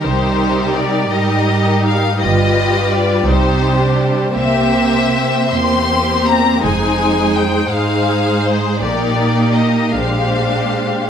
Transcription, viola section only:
\new Staff \with { instrumentName = "Viola section" } { \time 6/8 \key c \minor \tempo 4. = 55 << { ees'4. ees'4. | f'4. ees'8. d'8. | c'4. c'4. | ees'4. ees'4. |
ees'4. d'4. | } \\ { g4. g4. | g4. g4. | bes4. bes4. | aes4. aes4. |
bes4. aes4. | } >> }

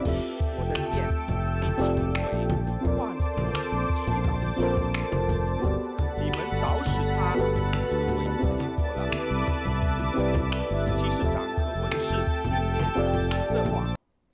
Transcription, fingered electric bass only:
\new Staff \with { instrumentName = "Fingered electric bass" } { \clef bass \time 4/4 \key f \major \tempo 4 = 86 f,,16 r8 f,,16 r16 f,,16 r16 f,,8 r16 f,,8 r16 bes,,8 r16 | bes,,16 r8 bes,,16 r16 bes,,16 r16 bes,,8 r16 bes,,8 r16 f,,8 r16 | g,,16 r8 g,,16 r16 g,,16 r16 g,,8 r16 g,,8 r16 d,8 r16 | c,16 r8 c,16 r16 c,16 r16 c,8 r16 c,8 r16 g,,8 r16 |
f,,16 r8 f,,16 r16 f,,16 r16 f,,8 r16 f,,8 r16 bes,,8 r16 | }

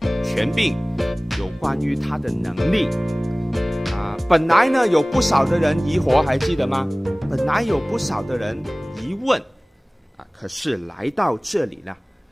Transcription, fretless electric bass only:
\new Staff \with { instrumentName = "Fretless electric bass" } { \clef bass \time 4/4 \key bes \major \tempo 4 = 94 bes,,2~ bes,,16 r16 d,8. r16 bes,,16 r16 | bes,,2~ bes,,16 r4. r16 | g,,2 r16 g,8. r16 d,8 r16 | g,,2~ g,,16 r4 r16 d,16 r16 | }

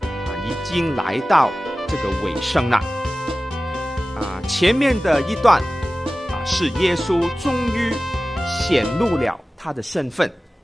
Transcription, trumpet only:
\new Staff \with { instrumentName = "Trumpet" } { \time 4/4 \key c \major \tempo 4 = 130 b'2. b'8. d''16 | c''4 b'8. c''16 c''4. c''8~ | c''4 r2 d''8. c''16~ | c''4 d''8 c''8 c''8 b'8 a'8 c''8 |
c''4 c''4 f''4 e''8. f''16 | }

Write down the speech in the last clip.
啊已经来到这个尾声了。啊，前面的一段啊是耶稣终于显露了他的身份，